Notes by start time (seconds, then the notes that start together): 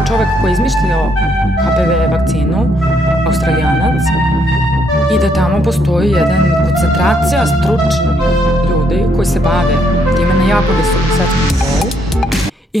Already playing: G1 D3 G3 A#3 F4, downlifter
0.12 A5
0.74 A5
1.15 G5
1.57 C2 C3 E3 E4 E5
2.81 E5
3.43 G5
4.05 A#5
4.46 A#5
4.88 D2 D3 F3 A3 F4 D5
6.12 E5
6.74 F5
7.36 F5
7.78 E5
8.19 F1 C3 A3 C5, riser
9.43 D5
10.05 C5
10.67 A4
11.09 A4
11.50 G1 D3 A3 A#3 G4, kick, closed hi-hat, crash, impact
11.61 low woodblock
11.81 closed hi-hat, low woodblock
11.91 closed hi-hat
12.12 A#3 G4 A4, kick, closed hi-hat
12.23 G1, low woodblock
12.33 snare, closed hi-hat
12.44 G2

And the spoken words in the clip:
čovek koji je izmišljio HPV vakcinu, australijanac, i da tamo postoji jedan koncentracija stručnih ljudi koji se bave time na jako visokom svetskom nivou. I